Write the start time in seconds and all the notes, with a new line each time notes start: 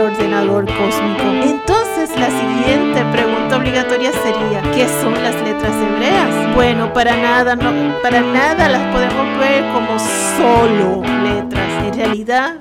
Already playing: A4
0.17 E3 A3 E4 A4, cajon slap
0.44 A2
0.66 A2 A3 E4 A4, cajon bass
0.95 D4
1.06 E4
1.13 C3 A3 E4 A4
1.18 C4 G4, cajon slap
1.26 G#4
1.32 A4
1.58 cajon slap
1.65 A3 E4 A4, cajon bass
1.82 G4
2.09 A3 E4
2.13 C3 A4, cajon slap
2.18 C4
2.33 G4
2.63 D3 A3 D4 A4, cajon bass
2.93 D3
3.12 A3 D4 E4
3.17 F#3 F#4, cajon slap
3.41 D3
3.53 cajon slap
3.60 A3 D4 E4
3.65 B3 B4, cajon bass
3.90 B4, muted overdriven electric guitar stroke
4.12 A3 D4 A4, cajon slap
4.39 D3 B4
4.54 A4, cajon slap
4.63 D3 A3 D4 A4, cajon bass
4.79 E4
5.11 E3 A3 D4 E4 A4
5.16 cajon slap
5.25 C#4
5.31 D4
5.53 cajon slap
5.59 A3 D4 A4
5.64 A3, cajon bass
5.68 D4
6.11 E3 A3 D4 E4 A4, cajon slap
6.52 cajon slap
6.59 E2 E3 B3 E4 G#4, cajon bass
6.86 E2
7.08 A2 A3 B3 E4 B4
7.12 cajon slap
7.36 E2
7.57 D3 B3 E4 G#4, cajon bass
7.62 D4
7.87 B4, muted overdriven electric guitar stroke
8.09 B2 B3 E4 G#4, cajon slap
8.34 E2 B4
8.49 G4
8.57 G2 G3 B3 E4 G#5, cajon bass
8.73 E4
9.05 A2 A3 B3 E4 G#4
9.10 cajon slap
9.16 C#4
9.22 D4
9.50 B3 E4 G#4
9.59 E4
10.04 G2 G3 B3 E4 G#5
10.55 E2 E3 B3 E4 G#4, cajon bass
10.79 E2
10.95 cajon slap
11.01 B2 B3 E4 G#4
11.07 cajon slap
11.30 E2, cajon bass
11.54 E2 E3 B3 E4 G#4, cajon bass
11.80 E2, cajon bass
12.02 B2 B3 E4 G#4, cajon slap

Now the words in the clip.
ordenador cósmico. Entonces, la siguiente pregunta obligatoria sería, ¿qué son las letras hebreas? Bueno, para nada, no, para nada las podemos ver como solo letras. En realidad